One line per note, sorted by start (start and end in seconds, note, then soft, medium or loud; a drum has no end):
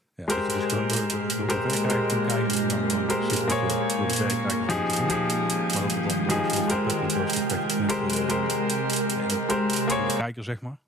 0.28 4.86 A#2 medium
0.28 1.46 G#3 medium
0.28 3.46 G#3 medium
0.28 3.46 A#3 medium
0.28 1.47 G4 medium
0.28 3.46 G4 medium
0.28 1.48 A#4 medium
0.28 1.48 C5 medium
0.28 closed hi-hat medium
0.50 closed hi-hat medium
0.70 closed hi-hat medium
0.90 closed hi-hat soft
0.93 closed hi-hat medium
0.96 closed hi-hat medium
1.10 closed hi-hat medium
1.30 closed hi-hat medium
1.49 1.87 G#3 medium
1.49 1.87 G4 medium
1.49 1.88 A#4 medium
1.49 1.88 C5 loud
1.49 closed hi-hat medium
1.70 closed hi-hat soft
1.73 closed hi-hat medium
1.76 closed hi-hat medium
1.89 2.00 G#3 medium
1.89 2.00 G4 medium
1.89 2.01 A#4 medium
1.89 2.01 C5 medium
1.89 closed hi-hat medium
2.10 closed hi-hat medium
2.30 closed hi-hat medium
2.50 closed hi-hat soft
2.53 closed hi-hat medium
2.56 closed hi-hat medium
2.70 closed hi-hat medium
2.90 closed hi-hat medium
3.09 3.47 G#3 medium
3.09 3.47 G4 medium
3.09 3.48 A#4 medium
3.09 3.48 C5 medium
3.09 closed hi-hat medium
3.30 closed hi-hat soft
3.33 closed hi-hat medium
3.36 closed hi-hat medium
3.48 4.66 A#3 medium
3.48 4.88 A#3 medium
3.48 4.88 C#4 medium
3.48 4.67 G#4 medium
3.48 4.88 G#4 medium
3.48 4.68 C5 medium
3.48 4.68 C#5 medium
3.48 closed hi-hat medium
3.70 closed hi-hat medium
3.90 closed hi-hat medium
4.10 closed hi-hat soft
4.13 closed hi-hat medium
4.16 closed hi-hat medium
4.30 closed hi-hat medium
4.50 closed hi-hat medium
4.69 5.07 F3 medium
4.69 5.07 D#4 medium
4.69 5.08 G4 medium
4.69 5.08 G#4 loud
4.69 closed hi-hat medium
4.90 6.68 D#3 medium
4.90 10.21 G#3 medium
4.90 6.68 F4 medium
4.90 9.86 G5 medium
4.90 closed hi-hat soft
4.93 closed hi-hat medium
4.96 closed hi-hat medium
5.09 5.20 F3 medium
5.09 5.20 D#4 medium
5.09 5.21 G4 medium
5.09 5.21 G#4 medium
5.09 closed hi-hat medium
5.30 closed hi-hat medium
5.50 closed hi-hat medium
5.70 closed hi-hat soft
5.73 closed hi-hat medium
5.76 closed hi-hat medium
5.90 closed hi-hat medium
6.10 closed hi-hat medium
6.29 6.67 F3 medium
6.29 6.67 D#4 medium
6.29 6.68 G4 medium
6.29 6.68 G#4 medium
6.29 closed hi-hat medium
6.50 closed hi-hat soft
6.53 closed hi-hat medium
6.56 closed hi-hat medium
6.68 9.86 C3 medium
6.68 7.86 G#3 medium
6.68 7.87 G4 medium
6.68 10.21 A#4 medium
6.68 7.88 A#4 medium
6.68 7.88 C5 medium
6.68 closed hi-hat medium
6.90 closed hi-hat medium
7.10 closed hi-hat medium
7.30 closed hi-hat soft
7.33 closed hi-hat medium
7.36 closed hi-hat medium
7.50 closed hi-hat medium
7.70 closed hi-hat medium
7.89 8.27 G#3 medium
7.89 8.27 G4 medium
7.89 8.28 A#4 medium
7.89 8.28 C5 loud
7.89 closed hi-hat medium
8.10 closed hi-hat soft
8.13 closed hi-hat medium
8.16 closed hi-hat medium
8.29 8.40 G#3 medium
8.29 8.40 G4 medium
8.29 8.41 A#4 medium
8.29 8.41 C5 medium
8.29 closed hi-hat medium
8.50 closed hi-hat medium
8.70 closed hi-hat medium
8.90 closed hi-hat soft
8.93 closed hi-hat medium
8.96 closed hi-hat medium
9.10 closed hi-hat medium
9.30 closed hi-hat medium
9.49 9.87 G#3 medium
9.49 9.87 G4 medium
9.49 9.88 A#4 medium
9.49 9.88 C5 medium
9.49 closed hi-hat medium
9.70 closed hi-hat soft
9.73 closed hi-hat medium
9.76 closed hi-hat medium
9.88 10.21 A#3 medium
9.88 10.21 G#4 medium
9.88 10.21 C5 medium
9.88 10.21 C#5 loud
9.88 closed hi-hat medium
10.10 closed hi-hat medium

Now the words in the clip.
Ja, dat je dus gewoon door, door, een verrekijker kunt kijken. En dat je dan gewoon ziet wat je door de verrekijker zou moeten zien. Maar dat het dan door een soort van Pepper's Ghost effect in, het, ehm, in, het, in de kijker, zeg maar.